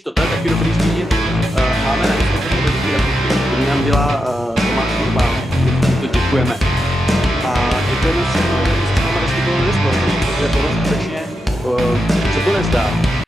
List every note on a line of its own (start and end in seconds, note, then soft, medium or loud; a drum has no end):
0.17 0.32 A1 medium
0.17 0.31 A2 medium
0.17 0.32 E3 medium
0.17 kick loud
0.17 open hi-hat medium
0.33 muted distorted electric guitar stroke medium
0.33 muted picked electric bass stroke soft
0.48 0.62 A1 medium
0.48 0.63 A2 medium
0.48 0.64 E3 medium
0.48 open hi-hat medium
0.64 0.93 A1 medium
0.64 0.89 A2 medium
0.64 0.90 E3 medium
0.79 snare loud
0.79 open hi-hat medium
1.11 1.26 A2 medium
1.11 1.26 A3 medium
1.11 1.26 E4 medium
1.11 kick loud
1.11 open hi-hat medium
1.27 1.41 A1 medium
1.27 1.42 A2 medium
1.27 1.42 E3 medium
1.42 muted picked electric bass stroke soft
1.42 muted distorted electric guitar stroke soft
1.42 open hi-hat medium
1.58 2.17 A1 medium
1.58 2.20 A2 medium
1.58 2.20 E3 medium
1.58 2.20 A3 medium
1.58 kick medium
1.73 open hi-hat medium
2.04 snare loud
2.04 open hi-hat medium
2.20 2.35 G1 medium
2.20 2.35 G2 medium
2.20 2.35 D3 loud
2.20 kick loud
2.35 muted picked electric bass stroke soft
2.35 muted distorted electric guitar stroke soft
2.35 open hi-hat medium
2.50 2.81 C2 loud
2.50 2.82 C3 medium
2.50 2.82 G3 medium
2.50 2.82 C4 medium
2.50 kick medium
2.67 kick loud
2.67 open hi-hat medium
2.83 2.98 G2 medium
2.83 2.97 G3 medium
2.83 2.98 D4 loud
2.98 3.74 C2 medium
2.98 3.76 C3 medium
2.98 3.76 G3 loud
2.98 3.77 C4 medium
2.98 kick loud
2.98 open hi-hat medium
3.30 snare loud
3.30 open hi-hat medium
3.61 open hi-hat medium
3.78 4.07 A1 medium
3.78 4.03 A2 medium
3.78 4.04 E3 medium
3.93 kick loud
3.93 open hi-hat medium
4.09 muted distorted electric guitar stroke medium
4.09 muted picked electric bass stroke soft
4.26 open hi-hat soft
4.57 5.00 A1 medium
4.57 5.02 A2 loud
4.57 5.03 E3 loud
4.57 5.03 A3 loud
4.57 snare loud
4.57 open hi-hat medium
4.89 snare soft
4.89 open hi-hat soft
5.03 5.19 A1 medium
5.03 5.19 A2 medium
5.03 5.19 E3 medium
5.19 5.34 F1 medium
5.19 5.34 F2 medium
5.19 5.35 C3 loud
5.19 kick loud
5.19 open hi-hat medium
5.35 muted picked electric bass stroke soft
5.35 muted distorted electric guitar stroke medium
5.50 5.65 F1 medium
5.50 5.66 F2 medium
5.50 5.67 C3 medium
5.50 open hi-hat medium
5.66 5.95 F1 medium
5.66 5.92 F2 medium
5.66 5.92 C3 medium
5.82 snare loud
5.82 open hi-hat medium
6.14 6.28 F2 medium
6.14 6.29 F3 medium
6.14 6.29 C4 loud
6.14 kick medium
6.14 open hi-hat medium
6.30 6.44 F1 medium
6.30 6.45 F2 medium
6.30 6.46 C3 medium
6.45 muted picked electric bass stroke soft
6.45 muted distorted electric guitar stroke medium
6.45 open hi-hat medium
6.61 7.20 F1 medium
6.61 7.23 F2 medium
6.61 7.23 C3 medium
6.61 7.23 F3 medium
6.61 kick medium
6.77 open hi-hat medium
7.08 snare loud
7.08 open hi-hat medium
7.24 7.38 D2 medium
7.24 7.39 D3 medium
7.24 7.39 A3 medium
7.24 kick medium
7.39 muted picked electric bass stroke soft
7.39 muted distorted electric guitar stroke medium
7.39 snare soft
7.39 open hi-hat medium
7.54 7.70 G1 medium
7.54 7.69 G2 medium
7.54 7.70 D3 medium
7.54 kick loud
7.71 7.85 G1 medium
7.71 7.85 G2 medium
7.71 7.85 D3 medium
7.71 kick medium
7.71 open hi-hat medium
7.86 8.01 C2 medium
7.86 8.01 C3 medium
7.86 8.01 G3 medium
8.02 8.31 C2 loud
8.02 8.32 C3 medium
8.02 8.32 G3 medium
8.02 8.33 C4 loud
8.02 kick loud
8.02 open hi-hat medium
8.34 8.63 F1 medium
8.34 8.64 F2 loud
8.34 8.64 C3 medium
8.34 8.64 F3 loud
8.34 snare medium
8.34 open hi-hat medium
8.65 8.94 G1 medium
8.65 8.95 G2 medium
8.65 8.95 D3 loud
8.65 8.95 G3 loud
8.65 kick medium
8.65 open hi-hat medium
8.96 9.25 A1 loud
8.96 9.26 A2 medium
8.96 9.27 E3 medium
8.96 9.27 A3 medium
8.96 kick loud
8.96 open hi-hat medium
9.28 9.57 C2 loud
9.28 9.58 C3 loud
9.28 9.58 G3 loud
9.28 9.58 C4 loud
9.28 open hi-hat soft
9.59 9.74 G1 medium
9.59 9.73 G2 loud
9.59 9.74 D3 loud
9.59 high tom medium
9.75 9.89 G1 medium
9.75 9.89 G2 medium
9.75 9.90 D3 medium
9.90 10.05 F1 medium
9.90 10.05 F2 medium
9.90 10.05 C3 medium
9.90 snare medium
10.06 10.20 A1 medium
10.06 10.20 A2 medium
10.06 10.21 E3 medium
10.06 snare medium
10.22 10.36 A1 medium
10.22 10.36 A2 medium
10.22 10.36 E3 medium
10.22 kick loud
10.22 crash loud
10.37 10.52 A1 medium
10.37 10.52 A2 medium
10.37 10.53 E3 medium
10.53 10.67 D2 medium
10.53 10.67 D3 medium
10.53 10.68 A3 medium
10.53 kick loud
10.53 open hi-hat medium
10.68 10.97 A1 medium
10.68 10.93 A2 medium
10.68 10.93 E3 medium
10.84 snare medium
10.84 open hi-hat medium
11.17 open hi-hat soft
11.47 kick medium
11.47 open hi-hat medium
11.78 11.93 A1 medium
11.78 11.94 A2 medium
11.78 11.94 E3 medium
11.78 open hi-hat soft
11.94 12.23 A1 medium
11.94 12.19 A2 medium
11.94 12.20 E3 medium
12.09 snare loud
12.09 open hi-hat medium
12.25 12.54 G2 medium
12.25 12.55 G3 medium
12.25 12.56 D4 medium
12.25 12.56 G4 medium
12.25 kick medium
12.40 open hi-hat medium
12.56 12.71 A1 medium
12.56 12.72 A2 medium
12.56 12.72 E3 medium
12.72 12.87 E2 medium
12.72 12.87 E3 medium
12.72 12.88 B3 medium
12.72 kick medium
12.72 open hi-hat medium
12.89 13.03 A1 medium
12.89 13.04 A2 medium
12.89 13.04 E3 medium
13.04 13.18 C2 medium
13.04 13.18 C3 medium
13.04 13.19 G3 loud
13.04 kick loud
13.04 open hi-hat medium
13.19 13.24 A1 medium
13.19 13.24 A2 medium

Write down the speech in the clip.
toto je taky dobrý zmínit. Uh, máme na Instagramu nový grafiky, který nám dělá uh, Tomáš Urbánek, takže mu tímto děkujeme. A děkujeme všem lidem, co s náma diskutovali na Discordu, protože ono skutečně uh, se to nezdá,